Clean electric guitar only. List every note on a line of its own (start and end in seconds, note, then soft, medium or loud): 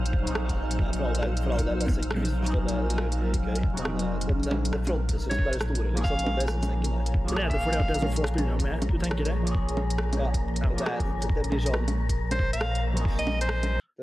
0.00 0.22 F#3 medium
0.00 0.23 C4 medium
0.00 0.25 D#4 medium
0.00 0.26 G#4 medium
0.23 2.41 F#3 medium
0.23 2.42 C4 medium
0.28 2.43 D#4 medium
0.28 2.45 G#4 medium
2.42 3.72 F#3 medium
2.42 3.74 C4 medium
2.47 3.75 D#4 medium
2.47 3.76 G#4 medium
3.73 4.26 F#3 medium
3.73 4.28 C4 medium
3.79 4.29 D#4 medium
3.79 4.31 G#4 medium
5.93 7.23 F3 medium
5.93 7.24 A#3 medium
5.99 7.26 C#4 medium
5.99 7.27 G#4 medium
7.25 9.42 F3 medium
7.25 9.43 A#3 medium
7.30 9.45 C#4 medium
7.30 9.46 G#4 medium
9.43 10.73 F3 medium
9.43 10.74 A#3 medium
9.49 10.76 C#4 medium
9.49 10.77 G#4 medium
10.74 11.27 F3 medium
10.74 11.28 A#3 medium
10.79 11.30 C#4 medium
10.79 11.31 G#4 medium
12.93 13.80 F#3 medium
12.93 13.80 C4 medium
12.99 13.80 D#4 medium
12.99 13.80 G#4 medium